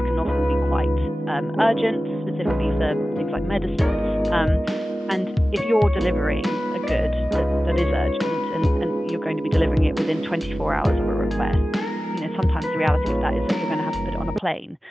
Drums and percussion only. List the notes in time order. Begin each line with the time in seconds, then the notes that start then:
3.79 kick, closed hi-hat
4.25 closed hi-hat
4.48 kick
4.68 finger snap, snare, closed hi-hat
5.11 closed hi-hat
5.37 kick
5.56 closed hi-hat
5.82 kick
6.01 closed hi-hat
6.44 finger snap, snare, closed hi-hat
6.88 closed hi-hat
7.32 closed hi-hat
7.78 closed hi-hat
8.21 finger snap, snare, closed hi-hat
8.64 kick, closed hi-hat
9.09 closed hi-hat
9.53 kick, closed hi-hat
9.77 kick
9.97 finger snap, snare, closed hi-hat
10.41 closed hi-hat
10.85 kick, closed hi-hat
11.31 closed hi-hat
11.53 kick
11.74 finger snap, snare, closed hi-hat
12.17 closed hi-hat
12.43 kick
12.62 closed hi-hat
12.87 kick
13.06 closed hi-hat
13.49 finger snap, snare, closed hi-hat
13.93 closed hi-hat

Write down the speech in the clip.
can often be quite um, urgent, specifically for things like medicines. Um, and if you're delivering a good that, that is urgent and, and you're going to be delivering it within 24 hours of a request, you know, sometimes the reality of that is that you're going to have to put it on a plane